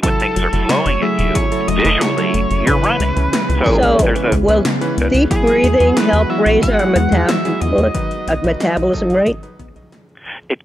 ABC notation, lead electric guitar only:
X:1
M:4/4
L:1/8
Q:1/4=91
K:F#dor
V:1 name="Lead electric guitar"
A2 c e c d c2 | B3 z4 z | G2 B e f2 e d- | d6 z2 |]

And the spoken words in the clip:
when things are flowing at you visually, you're running. So, So, there's a will a- deep breathing help raise our metabolic uh, metabolism rate? It